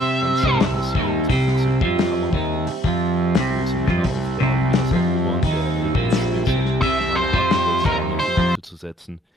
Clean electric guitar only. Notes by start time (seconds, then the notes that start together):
Already playing: C4
0.44 C3
0.62 C3
0.96 D#3
1.30 C3
1.82 F3
2.34 D#3
2.69 muted clean electric guitar stroke
2.85 F3
3.37 C3
3.88 F3
4.06 C3
4.40 C3
4.93 F3
5.44 D#3
5.95 A#2
6.47 C3
6.83 C3
7.34 F3
7.86 D#3
8.21 muted clean electric guitar stroke
8.38 F3